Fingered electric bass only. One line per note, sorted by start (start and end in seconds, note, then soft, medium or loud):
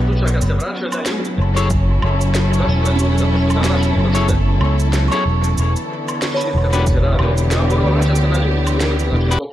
0.00 0.39 B1 medium
0.41 0.58 F#1 loud
1.38 2.00 F#1 loud
2.02 2.65 F#1 loud
2.67 3.94 E1 medium
3.96 4.58 F#1 loud
4.61 5.08 C#2 loud
5.25 5.54 E1 medium
5.58 5.74 E1 loud
6.54 7.16 E1 loud
7.19 7.81 E1 loud
7.83 9.10 D2 medium
9.12 9.39 E1 loud